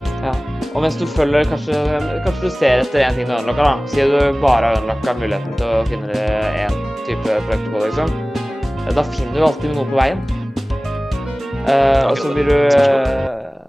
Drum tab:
HH |x-x-x-x-x-x-x-x-|x-x-x-x-x-x-x-x-|x-x-x-x-x-x-x-x-|x-x-x-x-x-x-x-x-|
SD |----o--o----o-o-|----oo-o----o---|----o-------o-oo|----oo------o-oo|
BD |o-o-----o-o--o--|o-----o---o---o-|o-o-----o-o--o--|o-----o---o---o-|

HH |x-x-x-x-x-x-x-x-|x-x-x-x-x-x-x-x-|
SD |----oo------o---|----o--o----o-o-|
BD |o-o-----o-o--o--|o-----o---o---o-|